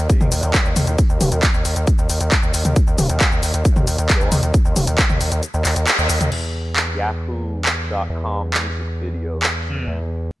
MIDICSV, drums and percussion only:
0, 0, Header, 1, 2, 480
1, 0, Start_track
1, 0, Tempo, 444444
1, 1063, Time_signature, 4, 2, 24, 8
1, 11136, End_track
2, 0, Start_track
2, 0, Title_t, "Drums"
2, 103, Note_on_c, 9, 36, 119
2, 103, Note_on_c, 9, 42, 62
2, 103, Note_on_c, 9, 82, 43
2, 211, Note_off_c, 9, 36, 0
2, 211, Note_off_c, 9, 42, 0
2, 211, Note_off_c, 9, 82, 0
2, 223, Note_on_c, 9, 47, 81
2, 223, Note_on_c, 9, 82, 21
2, 331, Note_off_c, 9, 47, 0
2, 331, Note_off_c, 9, 82, 0
2, 343, Note_on_c, 9, 46, 104
2, 343, Note_on_c, 9, 82, 74
2, 451, Note_off_c, 9, 46, 0
2, 451, Note_off_c, 9, 82, 0
2, 463, Note_on_c, 9, 42, 58
2, 463, Note_on_c, 9, 82, 30
2, 571, Note_off_c, 9, 42, 0
2, 571, Note_off_c, 9, 82, 0
2, 583, Note_on_c, 9, 36, 105
2, 583, Note_on_c, 9, 39, 110
2, 583, Note_on_c, 9, 42, 60
2, 583, Note_on_c, 9, 82, 42
2, 691, Note_off_c, 9, 36, 0
2, 691, Note_off_c, 9, 39, 0
2, 691, Note_off_c, 9, 42, 0
2, 691, Note_off_c, 9, 82, 0
2, 704, Note_on_c, 9, 82, 22
2, 812, Note_off_c, 9, 82, 0
2, 823, Note_on_c, 9, 46, 102
2, 823, Note_on_c, 9, 47, 84
2, 823, Note_on_c, 9, 82, 80
2, 931, Note_off_c, 9, 46, 0
2, 931, Note_off_c, 9, 47, 0
2, 931, Note_off_c, 9, 82, 0
2, 943, Note_on_c, 9, 42, 61
2, 943, Note_on_c, 9, 82, 30
2, 1051, Note_off_c, 9, 42, 0
2, 1051, Note_off_c, 9, 82, 0
2, 1063, Note_on_c, 9, 36, 116
2, 1063, Note_on_c, 9, 42, 63
2, 1063, Note_on_c, 9, 82, 41
2, 1171, Note_off_c, 9, 36, 0
2, 1171, Note_off_c, 9, 42, 0
2, 1171, Note_off_c, 9, 82, 0
2, 1183, Note_on_c, 9, 82, 22
2, 1291, Note_off_c, 9, 82, 0
2, 1303, Note_on_c, 9, 46, 99
2, 1303, Note_on_c, 9, 47, 79
2, 1303, Note_on_c, 9, 82, 72
2, 1411, Note_off_c, 9, 46, 0
2, 1411, Note_off_c, 9, 47, 0
2, 1411, Note_off_c, 9, 82, 0
2, 1424, Note_on_c, 9, 42, 65
2, 1424, Note_on_c, 9, 82, 33
2, 1532, Note_off_c, 9, 42, 0
2, 1532, Note_off_c, 9, 82, 0
2, 1543, Note_on_c, 9, 36, 117
2, 1543, Note_on_c, 9, 39, 111
2, 1543, Note_on_c, 9, 42, 67
2, 1543, Note_on_c, 9, 82, 42
2, 1651, Note_off_c, 9, 36, 0
2, 1651, Note_off_c, 9, 39, 0
2, 1651, Note_off_c, 9, 42, 0
2, 1651, Note_off_c, 9, 82, 0
2, 1663, Note_on_c, 9, 82, 21
2, 1771, Note_off_c, 9, 82, 0
2, 1783, Note_on_c, 9, 46, 89
2, 1783, Note_on_c, 9, 82, 72
2, 1891, Note_off_c, 9, 46, 0
2, 1891, Note_off_c, 9, 82, 0
2, 1903, Note_on_c, 9, 42, 63
2, 1903, Note_on_c, 9, 82, 33
2, 2011, Note_off_c, 9, 42, 0
2, 2011, Note_off_c, 9, 82, 0
2, 2023, Note_on_c, 9, 36, 115
2, 2023, Note_on_c, 9, 42, 59
2, 2023, Note_on_c, 9, 82, 42
2, 2131, Note_off_c, 9, 36, 0
2, 2131, Note_off_c, 9, 42, 0
2, 2131, Note_off_c, 9, 82, 0
2, 2142, Note_on_c, 9, 82, 22
2, 2250, Note_off_c, 9, 82, 0
2, 2262, Note_on_c, 9, 46, 99
2, 2262, Note_on_c, 9, 82, 78
2, 2370, Note_off_c, 9, 46, 0
2, 2370, Note_off_c, 9, 82, 0
2, 2382, Note_on_c, 9, 42, 61
2, 2382, Note_on_c, 9, 82, 31
2, 2490, Note_off_c, 9, 42, 0
2, 2490, Note_off_c, 9, 82, 0
2, 2502, Note_on_c, 9, 39, 110
2, 2502, Note_on_c, 9, 42, 62
2, 2502, Note_on_c, 9, 82, 41
2, 2503, Note_on_c, 9, 36, 103
2, 2610, Note_off_c, 9, 39, 0
2, 2610, Note_off_c, 9, 42, 0
2, 2610, Note_off_c, 9, 82, 0
2, 2611, Note_off_c, 9, 36, 0
2, 2622, Note_on_c, 9, 82, 20
2, 2730, Note_off_c, 9, 82, 0
2, 2742, Note_on_c, 9, 46, 104
2, 2742, Note_on_c, 9, 82, 78
2, 2850, Note_off_c, 9, 46, 0
2, 2850, Note_off_c, 9, 82, 0
2, 2863, Note_on_c, 9, 42, 61
2, 2863, Note_on_c, 9, 47, 61
2, 2863, Note_on_c, 9, 82, 31
2, 2971, Note_off_c, 9, 42, 0
2, 2971, Note_off_c, 9, 47, 0
2, 2971, Note_off_c, 9, 82, 0
2, 2983, Note_on_c, 9, 36, 113
2, 2983, Note_on_c, 9, 42, 63
2, 2983, Note_on_c, 9, 82, 43
2, 3091, Note_off_c, 9, 36, 0
2, 3091, Note_off_c, 9, 42, 0
2, 3091, Note_off_c, 9, 82, 0
2, 3103, Note_on_c, 9, 82, 22
2, 3211, Note_off_c, 9, 82, 0
2, 3222, Note_on_c, 9, 46, 91
2, 3222, Note_on_c, 9, 47, 78
2, 3222, Note_on_c, 9, 82, 73
2, 3330, Note_off_c, 9, 46, 0
2, 3330, Note_off_c, 9, 47, 0
2, 3330, Note_off_c, 9, 82, 0
2, 3342, Note_on_c, 9, 42, 70
2, 3342, Note_on_c, 9, 82, 33
2, 3450, Note_off_c, 9, 42, 0
2, 3450, Note_off_c, 9, 82, 0
2, 3462, Note_on_c, 9, 39, 117
2, 3462, Note_on_c, 9, 42, 66
2, 3462, Note_on_c, 9, 82, 45
2, 3463, Note_on_c, 9, 36, 109
2, 3570, Note_off_c, 9, 39, 0
2, 3570, Note_off_c, 9, 42, 0
2, 3570, Note_off_c, 9, 82, 0
2, 3571, Note_off_c, 9, 36, 0
2, 3582, Note_on_c, 9, 82, 20
2, 3690, Note_off_c, 9, 82, 0
2, 3703, Note_on_c, 9, 46, 92
2, 3703, Note_on_c, 9, 82, 74
2, 3811, Note_off_c, 9, 46, 0
2, 3811, Note_off_c, 9, 82, 0
2, 3823, Note_on_c, 9, 42, 66
2, 3823, Note_on_c, 9, 82, 30
2, 3931, Note_off_c, 9, 42, 0
2, 3931, Note_off_c, 9, 82, 0
2, 3943, Note_on_c, 9, 36, 118
2, 3943, Note_on_c, 9, 42, 64
2, 3943, Note_on_c, 9, 82, 42
2, 4051, Note_off_c, 9, 36, 0
2, 4051, Note_off_c, 9, 42, 0
2, 4051, Note_off_c, 9, 82, 0
2, 4063, Note_on_c, 9, 47, 78
2, 4063, Note_on_c, 9, 82, 22
2, 4171, Note_off_c, 9, 47, 0
2, 4171, Note_off_c, 9, 82, 0
2, 4183, Note_on_c, 9, 46, 99
2, 4183, Note_on_c, 9, 82, 74
2, 4291, Note_off_c, 9, 46, 0
2, 4291, Note_off_c, 9, 82, 0
2, 4303, Note_on_c, 9, 42, 63
2, 4303, Note_on_c, 9, 82, 31
2, 4411, Note_off_c, 9, 42, 0
2, 4411, Note_off_c, 9, 82, 0
2, 4423, Note_on_c, 9, 36, 104
2, 4423, Note_on_c, 9, 39, 109
2, 4423, Note_on_c, 9, 42, 66
2, 4423, Note_on_c, 9, 82, 42
2, 4531, Note_off_c, 9, 36, 0
2, 4531, Note_off_c, 9, 39, 0
2, 4531, Note_off_c, 9, 42, 0
2, 4531, Note_off_c, 9, 82, 0
2, 4544, Note_on_c, 9, 82, 21
2, 4652, Note_off_c, 9, 82, 0
2, 4663, Note_on_c, 9, 46, 99
2, 4663, Note_on_c, 9, 47, 78
2, 4663, Note_on_c, 9, 82, 78
2, 4771, Note_off_c, 9, 46, 0
2, 4771, Note_off_c, 9, 47, 0
2, 4771, Note_off_c, 9, 82, 0
2, 4783, Note_on_c, 9, 42, 65
2, 4783, Note_on_c, 9, 82, 31
2, 4891, Note_off_c, 9, 42, 0
2, 4891, Note_off_c, 9, 82, 0
2, 4903, Note_on_c, 9, 36, 116
2, 4903, Note_on_c, 9, 42, 67
2, 4903, Note_on_c, 9, 82, 41
2, 5011, Note_off_c, 9, 36, 0
2, 5011, Note_off_c, 9, 42, 0
2, 5011, Note_off_c, 9, 82, 0
2, 5024, Note_on_c, 9, 82, 21
2, 5132, Note_off_c, 9, 82, 0
2, 5143, Note_on_c, 9, 46, 101
2, 5143, Note_on_c, 9, 47, 77
2, 5143, Note_on_c, 9, 82, 69
2, 5251, Note_off_c, 9, 46, 0
2, 5251, Note_off_c, 9, 47, 0
2, 5251, Note_off_c, 9, 82, 0
2, 5263, Note_on_c, 9, 42, 72
2, 5263, Note_on_c, 9, 82, 31
2, 5371, Note_off_c, 9, 42, 0
2, 5371, Note_off_c, 9, 82, 0
2, 5383, Note_on_c, 9, 36, 109
2, 5383, Note_on_c, 9, 39, 122
2, 5383, Note_on_c, 9, 42, 67
2, 5383, Note_on_c, 9, 82, 42
2, 5491, Note_off_c, 9, 36, 0
2, 5491, Note_off_c, 9, 39, 0
2, 5491, Note_off_c, 9, 42, 0
2, 5491, Note_off_c, 9, 82, 0
2, 5503, Note_on_c, 9, 47, 57
2, 5503, Note_on_c, 9, 82, 19
2, 5611, Note_off_c, 9, 47, 0
2, 5611, Note_off_c, 9, 82, 0
2, 5623, Note_on_c, 9, 46, 94
2, 5623, Note_on_c, 9, 82, 65
2, 5731, Note_off_c, 9, 46, 0
2, 5731, Note_off_c, 9, 82, 0
2, 5743, Note_on_c, 9, 42, 65
2, 5743, Note_on_c, 9, 82, 30
2, 5851, Note_off_c, 9, 42, 0
2, 5851, Note_off_c, 9, 82, 0
2, 5862, Note_on_c, 9, 42, 67
2, 5862, Note_on_c, 9, 82, 42
2, 5970, Note_off_c, 9, 42, 0
2, 5970, Note_off_c, 9, 82, 0
2, 5983, Note_on_c, 9, 82, 21
2, 6091, Note_off_c, 9, 82, 0
2, 6103, Note_on_c, 9, 39, 63
2, 6103, Note_on_c, 9, 46, 95
2, 6103, Note_on_c, 9, 82, 74
2, 6211, Note_off_c, 9, 39, 0
2, 6211, Note_off_c, 9, 46, 0
2, 6211, Note_off_c, 9, 82, 0
2, 6223, Note_on_c, 9, 42, 67
2, 6223, Note_on_c, 9, 82, 31
2, 6331, Note_off_c, 9, 42, 0
2, 6331, Note_off_c, 9, 82, 0
2, 6343, Note_on_c, 9, 39, 119
2, 6343, Note_on_c, 9, 46, 56
2, 6343, Note_on_c, 9, 82, 41
2, 6451, Note_off_c, 9, 39, 0
2, 6451, Note_off_c, 9, 46, 0
2, 6451, Note_off_c, 9, 82, 0
2, 6463, Note_on_c, 9, 82, 21
2, 6571, Note_off_c, 9, 82, 0
2, 6583, Note_on_c, 9, 46, 107
2, 6583, Note_on_c, 9, 82, 77
2, 6691, Note_off_c, 9, 46, 0
2, 6691, Note_off_c, 9, 82, 0
2, 6704, Note_on_c, 9, 42, 68
2, 6704, Note_on_c, 9, 47, 58
2, 6704, Note_on_c, 9, 82, 31
2, 6812, Note_off_c, 9, 42, 0
2, 6812, Note_off_c, 9, 47, 0
2, 6812, Note_off_c, 9, 82, 0
2, 6824, Note_on_c, 9, 49, 81
2, 6932, Note_off_c, 9, 49, 0
2, 7304, Note_on_c, 9, 39, 120
2, 7412, Note_off_c, 9, 39, 0
2, 8264, Note_on_c, 9, 39, 113
2, 8372, Note_off_c, 9, 39, 0
2, 9223, Note_on_c, 9, 39, 113
2, 9331, Note_off_c, 9, 39, 0
2, 10182, Note_on_c, 9, 39, 114
2, 10290, Note_off_c, 9, 39, 0
2, 11136, End_track
0, 0, End_of_file